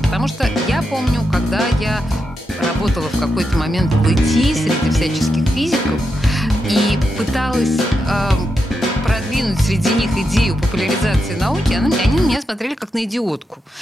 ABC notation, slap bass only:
X:1
M:4/4
L:1/16
Q:1/4=116
K:Eb
V:1 name="Slap bass" clef=bass
A,,,2 z A,, z A,,, A,,2 A,,,2 B,,,2 z G,,, E,,, _F,,, | F,,,2 z F,, z F,,, F,,2 B,,,2 C,,2 z A,,, _D,, =D,, | E,,2 z E, z E,, E,2 E,,2 F,,2 z D,, F,,, _G,,, | G,,,2 z G,, z G,,, G,,2 C,,2 E,,2 z C,, E,,, _F,,, |
F,,,2 z F,, z F,,, F,,2 F,,,2 A,,,2 z F,,, F,,, _G,,, | G,,,2 z G,, z G,,, G,,2 G,,,2 B,,,2 z G,,, B,,, _C,, |]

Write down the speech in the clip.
Потому что я помню, когда я работала в какой-то момент в ЛИТИ среди всяческих физиков mm-hmm. и пыталась э, продвинуть среди них идею популяризации науки, они, они на меня смотрели как на идиотку.